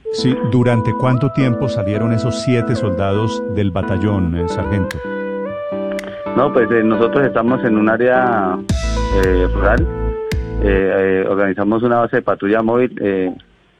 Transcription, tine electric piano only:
\new Staff \with { instrumentName = "Tine electric piano" } { \time 4/4 \key e \phrygian \tempo 4 = 111 r16 <a b e' b'>8. r16 <a b e' b'>8. r8 <a b e' b'>8. r16 <a b e' b'>8~ | <a b e' b'>16 r8 <a b e' b'>8. r16 <a b e' b'>8. r8 <a b e' b'>8. r16 | r16 <g d' e' b'>8. r16 <g d' e' b'>8. r8 <g d' e' g'>8. r16 <g d' e' a'>8~ | <g d' e' a'>16 r8 <g d' e' b'>8. r16 <g d' e' b'>8. r8 <g d' e' g'>8. r16 |
r16 <a b e' b'>4 r8 <a b e' b'>8. r8 <a b e' b'>8. r16 | }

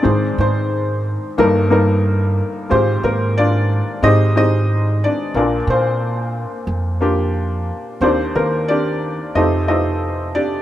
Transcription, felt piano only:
<<
  \new Staff \with { instrumentName = "Felt piano" } { \time 4/4 \key ees \major \tempo 4 = 90 << { <d' aes' d''>8 <c' ees' c''>2 r4. | <c' f' c''>8 <bes bes'>8 <d' f' d''>4 ees''8 <ees' ees''>4 <d' d''>8 | <d' bes'>8 <c' f' c''>2 r4. | <c' c''>8 <bes bes'>8 <d' g' d''>4 <ees' a' ees''>8 <ees' a' ees''>4 <d' g' d''>8 | } \\ { <ees aes c' c''>2 <g bes ees' bes'>8 <g bes ees' bes'>4. | <aes f' g'>2 <aes ees' g' c''>8 <aes ees' g' c''>4. | <bes d' f' d''>2 r8 <bes d' f' g'>4. | <bes d' g' d''>2 <a f' g' c''>8 <a f' g' c''>4. | } >> }
  \new Staff \with { instrumentName = "Felt piano" } { \clef bass \time 4/4 \key ees \major <aes,, aes,>2 <g,, g,>2 | <aes,, aes,>2 <aes,, aes,>2 | <bes,, bes,>1 | <ees, ees>2 <f,, f,>2 | }
>>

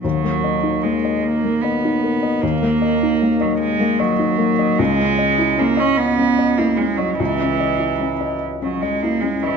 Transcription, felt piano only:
\new Staff \with { instrumentName = "Felt piano" } { \time 6/8 \key dis \phrygian \tempo 4. = 50 dis,16 ais16 dis''16 dis'16 ais16 dis''8 ais16 dis''16 dis'16 ais'16 dis''16 | dis,16 ais16 dis''16 dis'16 ais16 dis''8 ais16 dis''16 dis'16 ais16 dis''16 | cis,16 cis'16 dis''16 e'16 cis'16 dis''8 cis'16 dis''16 e'16 cis'16 dis''16 | cis,16 cis'16 dis''16 e'16 cis'16 dis''8 cis'16 dis''16 e'16 cis'16 dis''16 | }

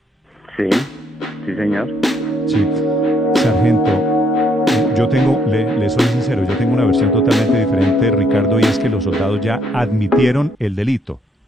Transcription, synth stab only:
\new Staff \with { instrumentName = "Synth stab" } { \time 4/4 \key dis \phrygian \tempo 4 = 91 r2. r16 <cis' dis' fis' ais'>16 r8 | r2. r16 <cis' dis' fis' ais'>16 r8 | r2. r16 <b cis' e' gis'>16 r8 | r2. r16 <b cis' e' gis'>16 r8 | }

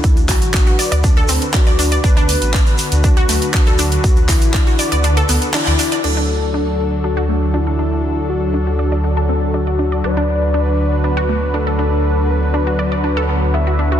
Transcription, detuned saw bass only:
\new Staff \with { instrumentName = "Detuned saw bass" } { \clef bass \time 4/4 \key d \major \tempo 4 = 120 d,8 r16 a,,8 r8 d,8 r16 d,16 r8 d,8 r16 | d,8 r16 a,,8 r8 d,8 r16 d,16 r8 d,8 r16 | d,8 r16 a,,8 r8 d,8 r16 d,16 r8 d,16 r8 | d,1~ |
d,1 | d,1~ | d,1 | }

